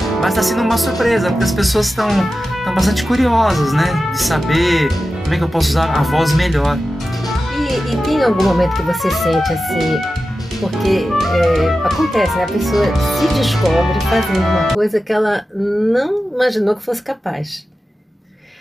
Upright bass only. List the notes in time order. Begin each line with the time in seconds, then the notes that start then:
0.00 G2
0.35 F#2
0.70 E2
1.05 F#2
1.40 C#2
1.75 B1
1.98 muted upright bass stroke
2.10 A1
2.45 B1
2.80 D2
3.15 E2
3.50 B1
3.85 A1
4.20 A#1
4.55 D2
4.90 F#2
5.25 E2
5.60 D2
5.95 C#2
6.30 B1
6.65 F#1
7.01 A#1
7.35 B1
7.70 C#2
8.05 A1
8.40 B1
8.76 F#2
9.11 E2
9.46 G2
9.81 F#2
10.16 B2
10.28 A2
10.39 F#2
10.51 A2
10.85 G#2
11.09 muted upright bass stroke
11.21 F2
11.55 E2
11.91 G2
12.14 muted upright bass stroke
12.26 F#2
12.61 C#2
12.96 B1
13.31 A1
13.66 C#2
14.00 D2
14.24 muted upright bass stroke
14.35 E2
14.58 muted upright bass stroke
14.70 B2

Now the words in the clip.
Mas está sendo uma surpresa, porque as pessoas estão estão bastante curiosas, né? De saber como é que eu posso usar a voz melhor. E, e tem algum momento que você sente assim, porque é, acontece, né? A pessoa se descobre fazendo uma coisa que ela não imaginou que fosse capaz.